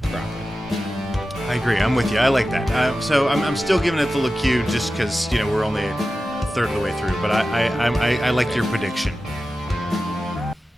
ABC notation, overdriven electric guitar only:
X:1
M:4/4
L:1/8
Q:"Swing" 1/4=91
K:Am
V:1 name="Overdriven electric guitar" clef=bass
A,,2 G, z A,, C,2 A,, | A,,2 G, z A,, C, E,2 | D,2 C z D, F,2 D, | D,2 C z D, F,2 D, |]